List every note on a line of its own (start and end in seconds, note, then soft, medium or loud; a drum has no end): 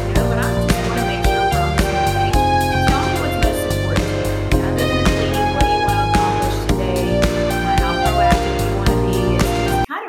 0.00 0.14 G#1 medium
0.00 0.15 F4 medium
0.00 0.15 G4 medium
0.00 0.16 A#4 medium
0.00 2.35 C5 medium
0.00 0.16 D5 medium
0.15 0.54 A#1 medium
0.15 0.93 A#2 medium
0.15 0.93 F3 medium
0.15 0.57 F4 medium
0.15 0.57 G4 medium
0.15 0.57 A#4 medium
0.15 0.58 D5 medium
0.15 kick medium
0.15 closed hi-hat medium
0.42 0.69 D5 medium
0.42 closed hi-hat medium
0.57 1.48 A#1 medium
0.69 1.11 F4 medium
0.69 1.12 G4 medium
0.69 1.12 A#4 medium
0.69 1.12 F5 medium
0.69 0.78 F5 medium
0.69 kick medium
0.69 snare medium
0.69 clap medium
0.69 closed hi-hat medium
0.77 0.84 D#5 medium
0.83 0.98 F5 medium
0.83 snare soft
0.97 1.23 G5 medium
0.97 closed hi-hat medium
1.24 1.66 F4 medium
1.24 1.66 G4 medium
1.24 1.67 A#4 medium
1.24 1.67 D5 medium
1.24 1.50 G5 medium
1.24 kick medium
1.24 closed hi-hat medium
1.52 2.02 D2 medium
1.52 1.79 F5 medium
1.52 closed hi-hat medium
1.79 2.21 F4 medium
1.79 2.21 G4 medium
1.79 2.21 A#4 medium
1.79 2.21 D5 medium
1.79 2.30 G5 medium
1.79 kick loud
1.79 snare medium
1.79 clap medium
1.79 closed hi-hat medium
2.06 2.32 G1 medium
2.06 closed hi-hat medium
2.33 2.71 F1 medium
2.33 3.11 C3 medium
2.33 2.75 D#4 medium
2.33 2.75 F4 medium
2.33 2.76 G#4 medium
2.33 2.76 C5 medium
2.33 2.71 G#5 loud
2.33 kick medium
2.33 closed hi-hat medium
2.61 closed hi-hat medium
2.73 3.66 F1 medium
2.73 3.15 G5 medium
2.88 3.30 D#4 medium
2.88 3.30 F4 medium
2.88 3.30 G#4 medium
2.88 3.30 C5 medium
2.88 kick loud
2.88 snare medium
2.88 clap medium
2.88 closed hi-hat medium
3.02 snare soft
3.15 3.42 F5 medium
3.15 closed hi-hat medium
3.42 3.84 D#4 medium
3.42 3.84 F4 medium
3.42 3.85 G#4 medium
3.42 3.85 C5 medium
3.42 3.97 D5 medium
3.42 kick medium
3.42 closed hi-hat medium
3.70 4.20 G1 medium
3.70 closed hi-hat medium
3.96 4.38 D#4 medium
3.96 4.39 F4 medium
3.96 4.39 G#4 medium
3.96 4.37 C5 medium
3.96 4.39 D5 medium
3.96 kick medium
3.96 snare medium
3.96 clap medium
3.96 closed hi-hat medium
4.24 4.50 G1 medium
4.24 closed hi-hat medium
4.51 4.89 F1 medium
4.51 5.30 C3 medium
4.51 4.93 D#4 medium
4.51 4.93 F4 medium
4.51 4.94 G#4 medium
4.51 4.94 C5 medium
4.51 kick medium
4.51 closed hi-hat medium
4.78 5.29 D#5 medium
4.78 closed hi-hat medium
4.92 5.83 F1 medium
5.05 5.47 D#4 medium
5.05 5.48 F4 medium
5.05 5.48 G#4 medium
5.05 5.48 C5 medium
5.05 kick medium
5.05 snare medium
5.05 clap medium
5.05 closed hi-hat medium
5.33 5.59 G#5 medium
5.33 closed hi-hat medium
5.60 6.02 D#4 medium
5.60 6.02 F4 medium
5.60 6.02 G#4 medium
5.60 6.03 A#4 medium
5.60 5.85 G#5 loud
5.60 kick loud
5.60 closed hi-hat medium
5.87 6.38 G#1 medium
5.87 6.38 G#5 medium
5.87 closed hi-hat medium
6.14 6.56 D#4 medium
6.14 6.56 F4 medium
6.14 6.57 G#4 medium
6.14 6.57 A#4 medium
6.14 kick medium
6.14 snare loud
6.14 clap medium
6.14 closed hi-hat medium
6.42 6.67 G#1 medium
6.42 closed hi-hat medium
6.69 7.07 A#1 medium
6.69 7.47 A#2 medium
6.69 7.47 F3 medium
6.69 7.11 D4 medium
6.69 7.11 F4 medium
6.69 7.11 G4 medium
6.69 7.12 A#4 medium
6.69 kick medium
6.69 closed hi-hat medium
6.96 7.48 D5 medium
6.96 closed hi-hat medium
7.10 8.01 A#1 medium
7.23 7.65 D4 medium
7.23 7.65 F4 medium
7.23 7.66 A#4 medium
7.23 kick medium
7.23 snare medium
7.23 clap medium
7.23 closed hi-hat medium
7.50 7.77 G5 medium
7.50 closed hi-hat medium
7.78 8.20 D4 medium
7.78 8.20 F4 medium
7.78 8.20 G4 medium
7.78 8.21 C5 medium
7.78 8.04 G5 medium
7.78 kick medium
7.78 closed hi-hat medium
8.05 8.56 C2 medium
8.05 8.60 F5 medium
8.05 closed hi-hat medium
8.31 8.74 D4 medium
8.31 8.74 F4 medium
8.31 8.74 G4 medium
8.31 8.74 A#4 medium
8.31 kick medium
8.31 snare loud
8.31 clap medium
8.31 closed hi-hat medium
8.59 8.85 G#1 medium
8.59 closed hi-hat medium
8.85 9.25 A#1 medium
8.85 9.64 A#2 medium
8.85 9.64 F3 medium
8.85 9.28 D4 medium
8.85 9.28 F4 medium
8.85 9.29 G4 medium
8.85 9.29 A#4 medium
8.85 kick medium
8.85 closed hi-hat medium
9.13 9.40 D5 medium
9.13 closed hi-hat medium
9.27 9.85 A#1 medium
9.40 9.83 D4 medium
9.40 9.83 F4 medium
9.40 9.83 G4 medium
9.40 9.83 A#4 medium
9.40 9.70 F5 medium
9.40 kick medium
9.40 snare medium
9.40 clap medium
9.40 closed hi-hat medium
9.54 snare soft
9.68 9.85 G5 medium
9.68 closed hi-hat medium
9.68 floor tom medium